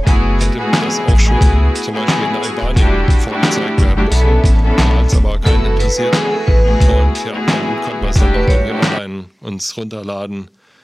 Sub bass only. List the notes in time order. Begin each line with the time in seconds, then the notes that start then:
0.07 F#1
1.08 A1
1.41 C#2
2.62 D1
2.76 E1
3.78 F#1
4.11 B1
4.44 A1
4.79 B1
5.13 E1
5.46 F#1
6.48 A1
6.80 C#2
8.01 D1
8.16 E1